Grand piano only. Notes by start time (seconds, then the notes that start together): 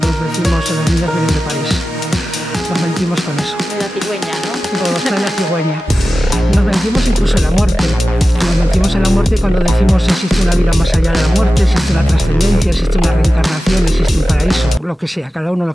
0.03 A#4
0.45 C#5
1.08 A#4
2.55 G#4
3.39 G#4
4.22 G#4
4.64 G#4
5.06 G#4
5.27 G#4